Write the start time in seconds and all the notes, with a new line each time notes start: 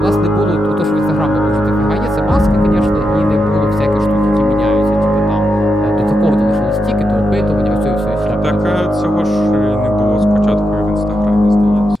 Already playing: G#1 G#2 G#3 D#4 G#4 A#4 C#5
2.30 impact
10.22 G#3